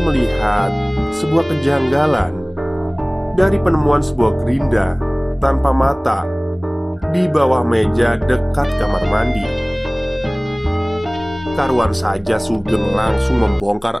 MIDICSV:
0, 0, Header, 1, 4, 480
1, 0, Start_track
1, 0, Tempo, 804290
1, 2024, Time_signature, 12, 3, 24, 8
1, 8118, End_track
2, 0, Start_track
2, 0, Title_t, "Lead electric guitar"
2, 0, Program_c, 0, 29
2, 0, Note_on_c, 0, 72, 72
2, 93, Note_off_c, 0, 72, 0
2, 100, Note_on_c, 0, 72, 69
2, 335, Note_off_c, 0, 72, 0
2, 335, Note_on_c, 0, 68, 58
2, 805, Note_off_c, 0, 68, 0
2, 834, Note_on_c, 0, 65, 62
2, 1294, Note_off_c, 0, 65, 0
2, 5160, Note_on_c, 0, 75, 71
2, 5386, Note_off_c, 0, 75, 0
2, 5404, Note_on_c, 0, 77, 73
2, 5629, Note_off_c, 0, 77, 0
2, 5640, Note_on_c, 0, 72, 80
2, 5867, Note_off_c, 0, 72, 0
2, 5884, Note_on_c, 0, 72, 63
2, 6109, Note_off_c, 0, 72, 0
2, 6123, Note_on_c, 0, 68, 64
2, 6582, Note_off_c, 0, 68, 0
2, 6599, Note_on_c, 0, 63, 59
2, 7060, Note_off_c, 0, 63, 0
2, 7569, Note_on_c, 0, 72, 69
2, 7792, Note_off_c, 0, 72, 0
2, 7817, Note_on_c, 0, 70, 70
2, 8036, Note_off_c, 0, 70, 0
2, 8041, Note_on_c, 0, 68, 74
2, 8118, Note_off_c, 0, 68, 0
2, 8118, End_track
3, 0, Start_track
3, 0, Title_t, "Tine electric piano"
3, 0, Program_c, 1, 4
3, 102, Note_on_c, 1, 63, 46
3, 108, Note_on_c, 1, 67, 41
3, 108, Note_on_c, 1, 69, 45
3, 112, Note_on_c, 1, 74, 53
3, 283, Note_off_c, 1, 63, 0
3, 286, Note_off_c, 1, 67, 0
3, 286, Note_off_c, 1, 69, 0
3, 288, Note_off_c, 1, 74, 0
3, 346, Note_on_c, 1, 79, 38
3, 348, Note_on_c, 1, 77, 52
3, 349, Note_on_c, 1, 63, 46
3, 350, Note_on_c, 1, 57, 38
3, 525, Note_off_c, 1, 79, 0
3, 526, Note_off_c, 1, 63, 0
3, 526, Note_off_c, 1, 77, 0
3, 527, Note_off_c, 1, 57, 0
3, 577, Note_on_c, 1, 63, 45
3, 579, Note_on_c, 1, 79, 41
3, 582, Note_on_c, 1, 57, 45
3, 584, Note_on_c, 1, 74, 47
3, 760, Note_off_c, 1, 63, 0
3, 762, Note_off_c, 1, 79, 0
3, 763, Note_off_c, 1, 57, 0
3, 764, Note_off_c, 1, 74, 0
3, 821, Note_on_c, 1, 67, 41
3, 821, Note_on_c, 1, 74, 47
3, 823, Note_on_c, 1, 63, 41
3, 824, Note_on_c, 1, 69, 42
3, 1002, Note_off_c, 1, 67, 0
3, 1002, Note_off_c, 1, 74, 0
3, 1003, Note_off_c, 1, 63, 0
3, 1004, Note_off_c, 1, 69, 0
3, 1057, Note_on_c, 1, 63, 45
3, 1058, Note_on_c, 1, 67, 38
3, 1058, Note_on_c, 1, 74, 45
3, 1059, Note_on_c, 1, 69, 39
3, 1240, Note_off_c, 1, 63, 0
3, 1241, Note_off_c, 1, 67, 0
3, 1241, Note_off_c, 1, 69, 0
3, 1241, Note_off_c, 1, 74, 0
3, 1299, Note_on_c, 1, 63, 42
3, 1303, Note_on_c, 1, 67, 41
3, 1304, Note_on_c, 1, 69, 41
3, 1308, Note_on_c, 1, 72, 41
3, 1481, Note_off_c, 1, 63, 0
3, 1484, Note_off_c, 1, 67, 0
3, 1484, Note_off_c, 1, 69, 0
3, 1486, Note_off_c, 1, 72, 0
3, 1532, Note_on_c, 1, 63, 60
3, 1534, Note_on_c, 1, 67, 54
3, 1536, Note_on_c, 1, 77, 47
3, 1539, Note_on_c, 1, 69, 51
3, 1541, Note_on_c, 1, 74, 62
3, 1718, Note_off_c, 1, 63, 0
3, 1719, Note_off_c, 1, 67, 0
3, 1721, Note_off_c, 1, 69, 0
3, 1722, Note_off_c, 1, 74, 0
3, 1763, Note_off_c, 1, 77, 0
3, 1779, Note_on_c, 1, 81, 47
3, 1780, Note_on_c, 1, 63, 51
3, 1782, Note_on_c, 1, 67, 54
3, 1783, Note_on_c, 1, 74, 56
3, 1785, Note_on_c, 1, 69, 52
3, 1962, Note_off_c, 1, 63, 0
3, 1963, Note_off_c, 1, 67, 0
3, 1964, Note_off_c, 1, 69, 0
3, 1964, Note_off_c, 1, 74, 0
3, 2005, Note_off_c, 1, 81, 0
3, 2023, Note_on_c, 1, 63, 56
3, 2025, Note_on_c, 1, 67, 54
3, 2027, Note_on_c, 1, 74, 62
3, 2029, Note_on_c, 1, 69, 56
3, 2204, Note_off_c, 1, 63, 0
3, 2205, Note_off_c, 1, 67, 0
3, 2206, Note_off_c, 1, 69, 0
3, 2206, Note_off_c, 1, 74, 0
3, 2272, Note_on_c, 1, 63, 50
3, 2273, Note_on_c, 1, 67, 45
3, 2275, Note_on_c, 1, 69, 43
3, 2279, Note_on_c, 1, 74, 59
3, 2448, Note_off_c, 1, 63, 0
3, 2449, Note_off_c, 1, 67, 0
3, 2450, Note_off_c, 1, 69, 0
3, 2452, Note_off_c, 1, 74, 0
3, 2502, Note_on_c, 1, 63, 56
3, 2502, Note_on_c, 1, 67, 49
3, 2503, Note_on_c, 1, 74, 61
3, 2504, Note_on_c, 1, 69, 53
3, 2683, Note_off_c, 1, 63, 0
3, 2683, Note_off_c, 1, 67, 0
3, 2684, Note_off_c, 1, 69, 0
3, 2684, Note_off_c, 1, 74, 0
3, 2743, Note_on_c, 1, 63, 56
3, 2746, Note_on_c, 1, 69, 48
3, 2749, Note_on_c, 1, 74, 63
3, 2750, Note_on_c, 1, 67, 48
3, 2924, Note_off_c, 1, 63, 0
3, 2926, Note_off_c, 1, 69, 0
3, 2927, Note_off_c, 1, 67, 0
3, 2927, Note_off_c, 1, 74, 0
3, 2987, Note_on_c, 1, 67, 54
3, 2989, Note_on_c, 1, 63, 59
3, 2991, Note_on_c, 1, 69, 51
3, 2995, Note_on_c, 1, 74, 66
3, 3166, Note_off_c, 1, 67, 0
3, 3167, Note_off_c, 1, 63, 0
3, 3168, Note_off_c, 1, 69, 0
3, 3170, Note_off_c, 1, 74, 0
3, 3237, Note_on_c, 1, 69, 51
3, 3240, Note_on_c, 1, 63, 57
3, 3240, Note_on_c, 1, 67, 46
3, 3243, Note_on_c, 1, 74, 61
3, 3411, Note_off_c, 1, 69, 0
3, 3413, Note_off_c, 1, 63, 0
3, 3413, Note_off_c, 1, 67, 0
3, 3414, Note_off_c, 1, 74, 0
3, 3469, Note_on_c, 1, 63, 58
3, 3470, Note_on_c, 1, 67, 49
3, 3475, Note_on_c, 1, 69, 53
3, 3477, Note_on_c, 1, 74, 61
3, 3647, Note_off_c, 1, 63, 0
3, 3648, Note_off_c, 1, 67, 0
3, 3650, Note_off_c, 1, 69, 0
3, 3651, Note_off_c, 1, 74, 0
3, 3717, Note_on_c, 1, 63, 53
3, 3717, Note_on_c, 1, 67, 43
3, 3717, Note_on_c, 1, 69, 46
3, 3720, Note_on_c, 1, 74, 58
3, 3891, Note_off_c, 1, 63, 0
3, 3891, Note_off_c, 1, 67, 0
3, 3891, Note_off_c, 1, 69, 0
3, 3893, Note_off_c, 1, 74, 0
3, 3953, Note_on_c, 1, 67, 47
3, 3955, Note_on_c, 1, 63, 56
3, 3959, Note_on_c, 1, 69, 50
3, 3959, Note_on_c, 1, 74, 58
3, 4129, Note_off_c, 1, 67, 0
3, 4130, Note_off_c, 1, 63, 0
3, 4132, Note_off_c, 1, 69, 0
3, 4132, Note_off_c, 1, 74, 0
3, 4195, Note_on_c, 1, 69, 43
3, 4196, Note_on_c, 1, 63, 48
3, 4198, Note_on_c, 1, 67, 45
3, 4200, Note_on_c, 1, 75, 58
3, 4370, Note_off_c, 1, 69, 0
3, 4371, Note_off_c, 1, 63, 0
3, 4372, Note_off_c, 1, 67, 0
3, 4373, Note_off_c, 1, 75, 0
3, 4426, Note_on_c, 1, 63, 58
3, 4430, Note_on_c, 1, 74, 61
3, 4432, Note_on_c, 1, 69, 50
3, 4433, Note_on_c, 1, 67, 57
3, 4606, Note_off_c, 1, 63, 0
3, 4608, Note_off_c, 1, 74, 0
3, 4609, Note_off_c, 1, 69, 0
3, 4610, Note_off_c, 1, 67, 0
3, 4681, Note_on_c, 1, 63, 56
3, 4682, Note_on_c, 1, 67, 51
3, 4683, Note_on_c, 1, 75, 58
3, 4684, Note_on_c, 1, 69, 49
3, 4854, Note_off_c, 1, 63, 0
3, 4854, Note_off_c, 1, 67, 0
3, 4855, Note_off_c, 1, 69, 0
3, 4855, Note_off_c, 1, 75, 0
3, 4899, Note_on_c, 1, 63, 58
3, 4901, Note_on_c, 1, 67, 52
3, 4906, Note_on_c, 1, 74, 65
3, 4907, Note_on_c, 1, 69, 57
3, 5083, Note_off_c, 1, 63, 0
3, 5084, Note_off_c, 1, 67, 0
3, 5086, Note_off_c, 1, 74, 0
3, 5087, Note_off_c, 1, 69, 0
3, 5134, Note_on_c, 1, 69, 38
3, 5136, Note_on_c, 1, 63, 40
3, 5139, Note_on_c, 1, 67, 34
3, 5142, Note_on_c, 1, 86, 44
3, 5321, Note_off_c, 1, 69, 0
3, 5322, Note_off_c, 1, 63, 0
3, 5323, Note_off_c, 1, 67, 0
3, 5325, Note_off_c, 1, 86, 0
3, 5380, Note_on_c, 1, 69, 44
3, 5381, Note_on_c, 1, 63, 46
3, 5384, Note_on_c, 1, 67, 45
3, 5386, Note_on_c, 1, 75, 52
3, 5564, Note_off_c, 1, 63, 0
3, 5564, Note_off_c, 1, 69, 0
3, 5566, Note_off_c, 1, 67, 0
3, 5567, Note_off_c, 1, 75, 0
3, 5625, Note_on_c, 1, 63, 46
3, 5625, Note_on_c, 1, 69, 45
3, 5628, Note_on_c, 1, 67, 40
3, 5630, Note_on_c, 1, 74, 52
3, 5806, Note_off_c, 1, 63, 0
3, 5807, Note_off_c, 1, 69, 0
3, 5808, Note_off_c, 1, 67, 0
3, 5809, Note_off_c, 1, 74, 0
3, 5875, Note_on_c, 1, 63, 45
3, 5878, Note_on_c, 1, 67, 42
3, 5883, Note_on_c, 1, 69, 43
3, 5883, Note_on_c, 1, 74, 49
3, 6052, Note_off_c, 1, 63, 0
3, 6053, Note_off_c, 1, 67, 0
3, 6055, Note_off_c, 1, 69, 0
3, 6055, Note_off_c, 1, 74, 0
3, 6109, Note_on_c, 1, 63, 44
3, 6111, Note_on_c, 1, 79, 44
3, 6112, Note_on_c, 1, 57, 41
3, 6114, Note_on_c, 1, 74, 47
3, 6289, Note_off_c, 1, 63, 0
3, 6289, Note_off_c, 1, 79, 0
3, 6290, Note_off_c, 1, 57, 0
3, 6291, Note_off_c, 1, 74, 0
3, 6360, Note_on_c, 1, 63, 46
3, 6361, Note_on_c, 1, 79, 40
3, 6364, Note_on_c, 1, 74, 50
3, 6365, Note_on_c, 1, 57, 39
3, 6534, Note_off_c, 1, 63, 0
3, 6535, Note_off_c, 1, 79, 0
3, 6536, Note_off_c, 1, 74, 0
3, 6537, Note_off_c, 1, 57, 0
3, 6586, Note_on_c, 1, 63, 42
3, 6588, Note_on_c, 1, 67, 41
3, 6594, Note_on_c, 1, 69, 35
3, 6598, Note_on_c, 1, 77, 49
3, 6767, Note_off_c, 1, 63, 0
3, 6768, Note_off_c, 1, 67, 0
3, 6771, Note_off_c, 1, 69, 0
3, 6773, Note_off_c, 1, 77, 0
3, 6838, Note_on_c, 1, 63, 45
3, 6841, Note_on_c, 1, 69, 43
3, 6842, Note_on_c, 1, 67, 40
3, 6842, Note_on_c, 1, 74, 44
3, 7013, Note_off_c, 1, 63, 0
3, 7015, Note_off_c, 1, 67, 0
3, 7015, Note_off_c, 1, 69, 0
3, 7015, Note_off_c, 1, 74, 0
3, 7069, Note_on_c, 1, 67, 36
3, 7073, Note_on_c, 1, 63, 40
3, 7073, Note_on_c, 1, 69, 34
3, 7076, Note_on_c, 1, 74, 46
3, 7249, Note_off_c, 1, 67, 0
3, 7251, Note_off_c, 1, 63, 0
3, 7251, Note_off_c, 1, 69, 0
3, 7252, Note_off_c, 1, 74, 0
3, 7317, Note_on_c, 1, 69, 53
3, 7318, Note_on_c, 1, 74, 60
3, 7320, Note_on_c, 1, 63, 57
3, 7320, Note_on_c, 1, 67, 50
3, 7493, Note_off_c, 1, 69, 0
3, 7493, Note_off_c, 1, 74, 0
3, 7494, Note_off_c, 1, 63, 0
3, 7494, Note_off_c, 1, 67, 0
3, 7552, Note_on_c, 1, 63, 41
3, 7554, Note_on_c, 1, 69, 37
3, 7557, Note_on_c, 1, 74, 48
3, 7558, Note_on_c, 1, 67, 41
3, 7731, Note_off_c, 1, 63, 0
3, 7732, Note_off_c, 1, 69, 0
3, 7733, Note_off_c, 1, 67, 0
3, 7733, Note_off_c, 1, 74, 0
3, 7793, Note_on_c, 1, 64, 47
3, 7794, Note_on_c, 1, 81, 44
3, 7800, Note_on_c, 1, 70, 45
3, 7800, Note_on_c, 1, 74, 58
3, 7971, Note_off_c, 1, 64, 0
3, 7972, Note_off_c, 1, 81, 0
3, 7974, Note_off_c, 1, 70, 0
3, 7974, Note_off_c, 1, 74, 0
3, 8037, Note_on_c, 1, 72, 36
3, 8037, Note_on_c, 1, 74, 46
3, 8039, Note_on_c, 1, 64, 40
3, 8042, Note_on_c, 1, 70, 40
3, 8118, Note_off_c, 1, 64, 0
3, 8118, Note_off_c, 1, 70, 0
3, 8118, Note_off_c, 1, 72, 0
3, 8118, Note_off_c, 1, 74, 0
3, 8118, End_track
4, 0, Start_track
4, 0, Title_t, "Upright bass"
4, 0, Program_c, 2, 32
4, 0, Note_on_c, 2, 29, 67
4, 321, Note_off_c, 2, 29, 0
4, 353, Note_on_c, 2, 36, 73
4, 590, Note_on_c, 2, 41, 70
4, 599, Note_off_c, 2, 36, 0
4, 1283, Note_off_c, 2, 41, 0
4, 1307, Note_on_c, 2, 41, 73
4, 1762, Note_off_c, 2, 41, 0
4, 1784, Note_on_c, 2, 29, 65
4, 2005, Note_off_c, 2, 29, 0
4, 2025, Note_on_c, 2, 29, 73
4, 2481, Note_off_c, 2, 29, 0
4, 2509, Note_on_c, 2, 29, 68
4, 2728, Note_off_c, 2, 29, 0
4, 2750, Note_on_c, 2, 29, 69
4, 3204, Note_off_c, 2, 29, 0
4, 3231, Note_on_c, 2, 36, 67
4, 3476, Note_on_c, 2, 41, 73
4, 3485, Note_off_c, 2, 36, 0
4, 4167, Note_off_c, 2, 41, 0
4, 4190, Note_on_c, 2, 41, 75
4, 4644, Note_off_c, 2, 41, 0
4, 4675, Note_on_c, 2, 29, 73
4, 4892, Note_off_c, 2, 29, 0
4, 4906, Note_on_c, 2, 29, 78
4, 5363, Note_off_c, 2, 29, 0
4, 5384, Note_on_c, 2, 29, 72
4, 5606, Note_off_c, 2, 29, 0
4, 5627, Note_on_c, 2, 29, 62
4, 6084, Note_off_c, 2, 29, 0
4, 6110, Note_on_c, 2, 36, 67
4, 6349, Note_on_c, 2, 41, 73
4, 6358, Note_off_c, 2, 36, 0
4, 7045, Note_off_c, 2, 41, 0
4, 7067, Note_on_c, 2, 41, 70
4, 7524, Note_off_c, 2, 41, 0
4, 7551, Note_on_c, 2, 29, 76
4, 7771, Note_off_c, 2, 29, 0
4, 7793, Note_on_c, 2, 36, 82
4, 8118, Note_off_c, 2, 36, 0
4, 8118, End_track
0, 0, End_of_file